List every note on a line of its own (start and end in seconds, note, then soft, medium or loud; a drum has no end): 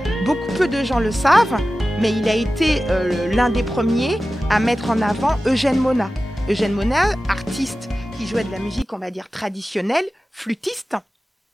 0.00 0.10 C4 medium
0.00 0.10 D#4 medium
0.05 0.23 A#1 loud
0.05 0.27 A#2 medium
0.05 1.80 A#2 medium
0.05 0.28 F3 medium
0.05 0.28 A#3 medium
0.05 0.26 C#4 medium
0.05 0.25 F4 loud
0.05 0.67 A#4 medium
0.05 0.48 A#4 medium
0.05 kick loud
0.05 ride medium
0.26 0.45 A#1 loud
0.26 0.49 A#3 soft
0.26 1.14 C#4 medium
0.26 0.49 C#4 soft
0.26 0.49 F4 medium
0.26 ride medium
0.48 0.67 A#1 loud
0.48 0.71 F3 medium
0.48 0.71 A#3 medium
0.48 0.71 C#4 medium
0.48 0.69 F4 medium
0.48 0.92 A#4 medium
0.48 snare loud
0.48 ride medium
0.70 0.89 A#1 medium
0.70 0.93 A#3 soft
0.70 0.93 C#4 soft
0.70 0.93 F4 medium
0.70 1.84 F4 medium
0.70 ride soft
0.92 1.10 A#1 loud
0.92 1.15 A#2 medium
0.92 1.15 F3 medium
0.92 1.15 A#3 medium
0.92 1.15 C#4 loud
0.92 1.13 F4 medium
0.92 1.35 A#4 medium
0.92 kick loud
0.92 ride medium
1.14 1.32 G#1 medium
1.14 1.35 A#3 soft
1.14 1.58 C#4 medium
1.14 1.37 C#4 medium
1.14 1.36 F4 medium
1.14 kick medium
1.14 ride medium
1.36 1.54 A#1 loud
1.36 1.58 F3 medium
1.36 1.58 A#3 medium
1.36 1.58 C#4 medium
1.36 1.57 F4 medium
1.36 1.59 G4 medium
1.36 1.80 A#4 medium
1.36 snare loud
1.36 ride medium
1.58 1.76 G1 loud
1.58 1.80 A#3 soft
1.58 1.85 C#4 medium
1.58 1.81 C#4 soft
1.58 1.80 F4 medium
1.58 1.81 F4 medium
1.58 kick loud
1.58 ride medium
1.79 1.98 G#1 loud
1.79 2.02 G#2 medium
1.79 3.55 G#2 medium
1.79 2.02 D#3 loud
1.79 2.02 G#3 loud
1.79 2.01 C4 medium
1.79 2.00 D#4 loud
1.79 2.02 G#4 loud
1.79 2.23 G#4 medium
1.79 kick loud
1.79 ride medium
2.01 2.20 G#1 medium
2.01 2.23 G#3 soft
2.01 2.89 C4 medium
2.01 2.24 C4 medium
2.01 2.23 D#4 medium
2.01 2.69 G#4 loud
2.01 ride medium
2.23 2.41 G#1 loud
2.23 2.45 D#3 medium
2.23 2.46 G#3 medium
2.23 2.45 C4 medium
2.23 2.44 D#4 medium
2.23 2.67 G#4 medium
2.23 snare loud
2.23 ride medium
2.45 2.63 G#1 loud
2.45 2.67 G#3 soft
2.45 2.68 C4 soft
2.45 2.67 D#4 medium
2.45 4.20 D#4 medium
2.45 kick loud
2.45 ride medium
2.67 2.85 G#1 loud
2.67 2.89 G#2 medium
2.67 2.89 D#3 medium
2.67 2.90 G#3 medium
2.67 2.89 C4 medium
2.67 2.87 D#4 medium
2.67 3.10 G#4 medium
2.67 3.35 C5 loud
2.67 kick loud
2.67 ride medium
2.88 3.07 F1 medium
2.88 3.10 G#3 soft
2.88 3.11 C4 soft
2.88 3.32 C4 medium
2.88 3.11 D#4 soft
2.88 kick medium
2.88 snare soft
2.88 ride medium
3.10 3.29 G1 loud
3.10 3.32 D#3 medium
3.10 3.33 G#3 medium
3.10 3.33 C4 medium
3.10 3.31 D#4 medium
3.10 3.55 G#4 medium
3.10 snare loud
3.10 ride medium
3.32 3.51 C#2 medium
3.32 3.54 G#3 soft
3.32 3.59 C4 medium
3.32 3.55 C4 medium
3.32 3.54 D#4 medium
3.32 4.16 G4 medium
3.32 kick loud
3.32 ride medium
3.54 3.73 D#2 loud
3.54 3.76 D#3 medium
3.54 5.29 D#3 medium
3.54 3.76 G3 medium
3.54 3.75 A#3 medium
3.54 3.74 D#4 loud
3.54 3.98 G4 medium
3.54 kick loud
3.54 snare medium
3.65 snare medium
3.75 3.94 D#2 loud
3.75 3.97 G3 soft
3.75 3.98 A#3 medium
3.75 4.63 A#3 medium
3.75 3.97 D#4 medium
3.88 snare medium
3.97 4.16 D#2 loud
3.97 4.19 D#3 medium
3.97 4.20 G3 medium
3.97 4.20 A#3 medium
3.97 4.18 D#4 medium
3.97 4.41 G4 medium
3.97 snare medium
4.19 4.38 D#2 medium
4.19 4.40 G3 soft
4.19 4.41 A#3 soft
4.19 4.41 D#4 medium
4.19 5.34 D#4 medium
4.19 snare medium
4.31 snare medium
4.41 4.65 D#2 loud
4.41 4.63 D#3 medium
4.41 4.63 G3 medium
4.41 4.63 A#3 medium
4.41 4.62 D#4 medium
4.41 4.85 G4 medium
4.41 kick loud
4.53 snare medium
4.63 4.81 C#2 medium
4.63 4.85 G3 soft
4.63 5.06 A#3 medium
4.63 4.86 A#3 medium
4.63 4.85 D#4 medium
4.63 snare medium
4.85 5.03 D#2 medium
4.85 5.07 D#3 medium
4.85 5.07 G3 medium
4.85 5.07 A#3 medium
4.85 5.05 D#4 medium
4.85 5.33 G4 medium
4.85 snare loud
4.96 snare medium
5.06 5.25 G1 loud
5.06 5.30 G3 soft
5.06 5.33 A#3 medium
5.06 5.29 A#3 soft
5.06 5.28 D#4 medium
5.06 snare loud
5.19 snare medium
5.29 5.47 G#1 loud
5.29 7.04 G#2 medium
5.29 kick loud
5.29 crash loud
5.50 5.68 G#1 loud
5.50 5.94 C4 medium
5.50 ride medium
5.72 5.91 G#1 loud
5.72 6.15 D#4 medium
5.72 snare loud
5.72 ride medium
5.94 6.12 G#2 medium
5.94 6.37 C4 medium
5.94 ride medium
6.16 6.34 G#1 loud
6.16 6.80 D#4 medium
6.16 kick loud
6.16 ride medium
6.37 6.56 G#1 medium
6.37 7.08 C4 medium
6.37 kick medium
6.37 snare soft
6.37 ride medium
6.59 6.78 G#1 loud
6.59 7.08 G#4 medium
6.59 snare loud
6.59 ride medium
6.81 7.00 G#1 loud
6.81 7.08 D#4 medium
6.81 kick loud
6.81 ride medium
7.03 7.21 A#1 loud
7.03 8.78 A#2 loud
7.03 kick loud
7.03 ride medium
7.25 7.43 A#1 loud
7.25 7.68 C#4 medium
7.25 kick medium
7.25 ride medium
7.47 7.65 A#1 loud
7.47 7.90 F4 medium
7.47 snare loud
7.47 ride medium
7.69 7.87 A#2 loud
7.69 8.11 C#4 medium
7.69 ride soft
7.90 8.08 A#1 loud
7.90 8.55 F4 medium
7.90 kick medium
7.90 ride medium
8.12 8.30 A#1 loud
8.12 8.82 C#4 medium
8.12 snare soft
8.12 ride medium
8.34 8.52 A#1 loud
8.34 8.82 A#4 medium
8.34 snare loud
8.34 ride medium
8.56 8.74 A#1 loud
8.56 8.82 F4 medium
8.56 ride medium
8.78 8.82 G#1 loud
8.78 8.82 G#2 loud
8.78 8.82 G#2 medium
8.78 8.82 D#3 loud
8.78 8.82 G#3 medium
8.78 8.82 C4 loud
8.78 kick loud
8.78 ride medium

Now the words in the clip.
Beaucoup peu de gens le savent, mais il a été l'un des premiers à mettre en avant Eugène Mona. Eugène Mona, artiste qui jouait de la musique, on va dire traditionnelle, flûtiste.